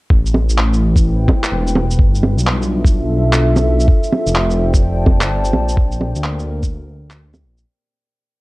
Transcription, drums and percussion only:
0.10 kick
0.26 shaker
0.34 low bongo
0.49 shaker
0.58 clap
0.73 shaker
0.96 kick, shaker
1.28 kick, low bongo
1.44 clap, shaker
1.67 shaker
1.75 low bongo
1.91 shaker
1.99 kick
2.15 shaker
2.23 low bongo
2.38 shaker
2.47 clap
2.62 shaker
2.85 kick, shaker
3.33 clap, shaker
3.56 low bongo, shaker
3.80 shaker
3.88 kick
4.03 shaker
4.12 low bongo
4.27 shaker
4.35 clap
4.50 shaker
4.74 kick, shaker
5.06 kick, low bongo
5.21 clap, shaker
5.45 shaker
5.53 low bongo
5.68 shaker
5.77 kick
5.92 shaker
6.01 low bongo
6.15 shaker
6.24 clap
6.39 shaker
6.63 kick, shaker
7.10 clap, shaker
7.34 low bongo, shaker
7.57 shaker

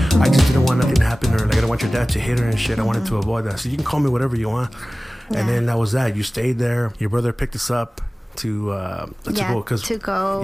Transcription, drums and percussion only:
0.11 closed hi-hat, high bongo
0.25 closed hi-hat
0.39 kick, snare, closed hi-hat, high conga
0.54 high bongo
0.67 closed hi-hat
0.82 closed hi-hat, high bongo, high conga
0.96 kick, closed hi-hat
1.10 closed hi-hat
1.24 closed hi-hat, high bongo, high conga
1.39 closed hi-hat
1.52 kick, snare, closed hi-hat, high bongo
1.67 closed hi-hat
1.80 snare, closed hi-hat, high conga
1.95 closed hi-hat, high bongo
2.09 kick, closed hi-hat
2.24 high bongo, high conga
2.37 closed hi-hat
2.52 closed hi-hat
2.65 kick, snare, closed hi-hat, high bongo, high conga
2.80 closed hi-hat
2.94 closed hi-hat, high bongo
3.08 closed hi-hat, high conga
3.22 kick, closed hi-hat
3.37 high bongo
3.50 closed hi-hat, high conga
3.65 closed hi-hat, high bongo
3.79 kick, snare, closed hi-hat
3.94 closed hi-hat
4.07 kick, closed hi-hat, high bongo, high conga
4.22 closed hi-hat
4.35 kick, closed hi-hat, high bongo
4.51 high conga
4.64 closed hi-hat
4.78 closed hi-hat, high bongo
4.92 kick, snare, closed hi-hat, high conga
5.06 high bongo
5.21 closed hi-hat
5.35 closed hi-hat, high conga
5.49 kick, closed hi-hat, high bongo
5.64 closed hi-hat
5.77 kick, closed hi-hat, high bongo, high conga
5.92 closed hi-hat
6.05 kick, snare, closed hi-hat
6.20 closed hi-hat, high bongo
6.33 snare, closed hi-hat, high conga
6.48 closed hi-hat, high bongo
6.62 kick, closed hi-hat
6.76 closed hi-hat, high conga
6.90 closed hi-hat, high bongo
7.05 closed hi-hat
7.17 kick, snare, closed hi-hat, high bongo, high conga
7.33 closed hi-hat
7.47 closed hi-hat
7.61 closed hi-hat, high bongo, high conga

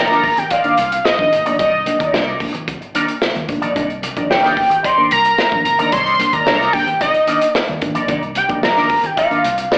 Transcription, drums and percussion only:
0.11 snare
0.24 kick, open hi-hat, muted conga
0.37 closed hi-hat, low conga
0.50 kick, closed hi-hat, muted conga
0.64 closed hi-hat
0.77 closed hi-hat
0.92 closed hi-hat
1.05 snare, muted conga
1.19 kick, high conga
1.32 closed hi-hat, muted conga, low conga
1.46 closed hi-hat
1.59 kick, closed hi-hat, muted conga, low conga
1.86 closed hi-hat, muted conga, high conga
2.00 kick, closed hi-hat
2.14 snare, muted conga, high conga
2.40 kick, open hi-hat, muted conga
2.55 closed hi-hat, low conga
2.68 kick, closed hi-hat, muted conga
2.82 closed hi-hat
2.95 closed hi-hat, muted conga, high conga
3.08 closed hi-hat
3.22 snare, muted conga
3.35 closed hi-hat, high conga
3.48 kick, closed hi-hat, muted conga, low conga
3.62 closed hi-hat
3.76 kick, closed hi-hat, muted conga, low conga
3.90 closed hi-hat
4.02 closed hi-hat, muted conga, high conga
4.17 kick, closed hi-hat
4.29 snare, muted conga, high conga
4.44 snare, closed hi-hat
4.57 kick, open hi-hat, muted conga
4.70 closed hi-hat, low conga
4.84 kick, closed hi-hat, muted conga
5.11 closed hi-hat
5.25 closed hi-hat
5.38 snare, muted conga
5.52 kick, closed hi-hat, high conga
5.65 closed hi-hat, muted conga, low conga
5.79 closed hi-hat
5.92 kick, closed hi-hat, muted conga, low conga
6.06 closed hi-hat
6.19 closed hi-hat, high conga
6.33 kick, closed hi-hat
6.46 snare, muted conga, high conga
6.61 snare
6.73 kick, open hi-hat
6.87 closed hi-hat, low conga
7.01 kick, closed hi-hat, muted conga
7.14 closed hi-hat
7.27 closed hi-hat
7.41 closed hi-hat
7.55 snare, muted conga
7.68 closed hi-hat, high conga
7.81 kick, closed hi-hat, muted conga, low conga
7.95 closed hi-hat
8.08 kick, closed hi-hat, muted conga, low conga
8.22 closed hi-hat
8.35 closed hi-hat, muted conga, high conga
8.49 kick, closed hi-hat
8.63 snare, muted conga, high conga
8.77 snare
8.89 kick, open hi-hat
9.04 closed hi-hat, low conga
9.17 kick, closed hi-hat, muted conga
9.31 closed hi-hat
9.44 closed hi-hat, muted conga
9.58 closed hi-hat
9.72 snare, muted conga

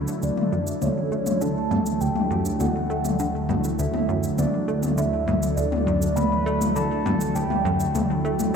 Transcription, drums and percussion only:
0.08 cabasa
0.23 cabasa
0.37 high tom
0.67 cabasa
0.82 high tom, cabasa
1.26 high tom, cabasa
1.41 cabasa
1.71 high tom
1.86 cabasa
2.01 cabasa
2.16 high tom
2.45 cabasa
2.60 high tom, cabasa
3.05 high tom, cabasa
3.19 cabasa
3.49 high tom
3.64 cabasa
3.79 cabasa
3.94 high tom
4.23 cabasa
4.38 high tom, cabasa
4.83 high tom, cabasa
4.98 cabasa
5.28 high tom
5.43 cabasa
5.57 cabasa
5.72 high tom
6.02 cabasa
6.17 high tom, cabasa
6.61 high tom, cabasa
6.76 cabasa
7.06 high tom
7.21 cabasa
7.36 cabasa
7.50 high tom
7.80 cabasa
7.95 high tom, cabasa
8.39 high tom, cabasa

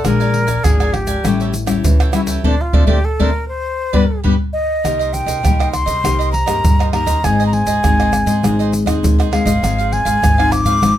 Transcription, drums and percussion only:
0.05 pandeiro, tamborim, shaker, surdo
0.21 pandeiro, shaker
0.34 pandeiro
0.48 pandeiro, shaker, surdo
0.64 pandeiro, tamborim, shaker, surdo
0.80 pandeiro, tamborim, shaker
0.94 pandeiro, tamborim, surdo
1.07 pandeiro, shaker, surdo
1.25 pandeiro, tamborim, shaker, surdo
1.40 pandeiro, shaker
1.54 pandeiro, shaker
1.67 pandeiro, tamborim, shaker, surdo
1.84 pandeiro, shaker, surdo
2.00 pandeiro, tamborim, shaker
2.13 pandeiro, tamborim, shaker
2.27 pandeiro, shaker, surdo
2.44 surdo
2.73 surdo
2.87 surdo
3.20 surdo
3.94 surdo
4.25 surdo
4.85 pandeiro, tamborim, shaker, surdo
5.01 pandeiro, shaker
5.14 pandeiro, shaker
5.28 pandeiro, shaker, surdo
5.45 pandeiro, tamborim, shaker, surdo
5.60 pandeiro, tamborim, shaker
5.74 pandeiro, tamborim, shaker
5.88 pandeiro, shaker, surdo
6.05 pandeiro, tamborim, shaker, surdo
6.21 pandeiro, shaker
6.34 pandeiro
6.48 pandeiro, tamborim, shaker, surdo
6.65 pandeiro, shaker, surdo
6.80 pandeiro, tamborim, shaker
6.93 pandeiro, tamborim
7.07 pandeiro, shaker, surdo
7.24 pandeiro, tamborim, shaker, surdo
7.40 pandeiro, shaker
7.53 pandeiro
7.67 pandeiro, shaker, surdo
7.84 pandeiro, tamborim, shaker, surdo
8.00 pandeiro, tamborim, shaker
8.13 pandeiro, tamborim, shaker
8.27 pandeiro, shaker, surdo
8.44 pandeiro, tamborim, shaker, surdo
8.60 pandeiro, shaker
8.73 pandeiro, shaker
8.87 pandeiro, tamborim, shaker, surdo
9.04 pandeiro, shaker, surdo
9.20 pandeiro, tamborim, shaker
9.33 pandeiro, tamborim
9.47 pandeiro, shaker, surdo
9.64 pandeiro, tamborim, shaker, surdo
9.79 pandeiro, shaker
9.93 pandeiro
10.06 pandeiro, shaker, surdo
10.24 pandeiro, tamborim, shaker, surdo
10.40 pandeiro, tamborim, shaker
10.52 pandeiro, tamborim, shaker
10.66 pandeiro, shaker, surdo
10.83 pandeiro, tamborim, shaker, surdo

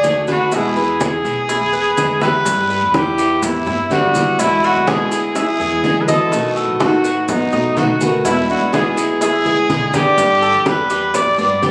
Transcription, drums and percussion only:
0.04 high bongo, low bongo, high conga, short guiro, maracas
0.27 high bongo, high conga, short guiro, maracas
0.52 high bongo, high conga, long guiro, maracas
0.76 high conga, maracas
1.00 high bongo, high conga, short guiro, maracas
1.25 high bongo, short guiro, maracas
1.49 high bongo, high conga, long guiro, maracas
1.73 high bongo, high conga, maracas
1.97 high bongo, low bongo, high conga, short guiro, maracas
2.21 high bongo, high conga, short guiro, maracas
2.45 high bongo, high conga, long guiro, maracas
2.70 high bongo, high conga, maracas
2.94 high bongo, high conga, short guiro, maracas
3.18 high bongo, high conga, short guiro, maracas
3.42 high bongo, high conga, low conga, long guiro, maracas
3.66 high bongo, high conga, low conga, maracas
3.91 high bongo, low bongo, high conga, short guiro, maracas
4.15 high conga, short guiro, maracas
4.39 high bongo, high conga, long guiro, maracas
4.63 high bongo, high conga, maracas
4.87 high bongo, high conga, short guiro, maracas
5.11 high bongo, high conga, short guiro, maracas
5.35 high bongo, high conga, long guiro, maracas
5.60 high bongo, high conga, maracas
5.84 high bongo, low bongo, high conga, short guiro, maracas
6.08 high conga, short guiro, maracas
6.32 high bongo, high conga, long guiro, maracas
6.56 high bongo, high conga, maracas
6.80 high bongo, high conga, short guiro, maracas
7.04 high bongo, high conga, short guiro, maracas
7.28 high bongo, high conga, low conga, long guiro, maracas
7.52 high bongo, high conga, low conga, maracas
7.76 high bongo, low bongo, high conga, short guiro, maracas
8.01 high conga, short guiro, maracas
8.25 high bongo, high conga, long guiro, maracas
8.49 high bongo, high conga, maracas
8.73 high bongo, high conga, short guiro, maracas
8.97 high bongo, high conga, short guiro, maracas
9.21 high bongo, high conga, long guiro, maracas
9.45 high bongo, high conga, maracas
9.70 high bongo, low bongo, high conga, short guiro, maracas
9.94 high bongo, high conga, short guiro, maracas
10.18 high bongo, high conga, long guiro, maracas
10.42 high bongo, high conga, maracas
10.66 high bongo, high conga, short guiro, maracas
10.90 high bongo, high conga, short guiro, maracas
11.14 high bongo, high conga, low conga, long guiro, maracas
11.38 high bongo, high conga, maracas
11.62 high bongo, low bongo, high conga, short guiro, maracas

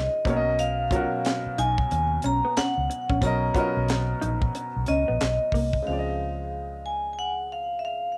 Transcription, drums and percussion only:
0.25 kick, closed hi-hat
0.59 closed hi-hat
0.91 kick, closed hi-hat
1.25 snare, clap, closed hi-hat
1.58 closed hi-hat
1.78 kick
1.91 closed hi-hat
2.22 closed hi-hat
2.57 snare, clap, closed hi-hat
2.91 closed hi-hat
3.10 kick
3.22 kick, closed hi-hat
3.55 kick, closed hi-hat
3.88 snare, clap, closed hi-hat
4.22 closed hi-hat
4.42 kick
4.55 closed hi-hat
4.86 closed hi-hat
5.20 snare, clap, closed hi-hat
5.52 kick, open hi-hat
5.73 kick

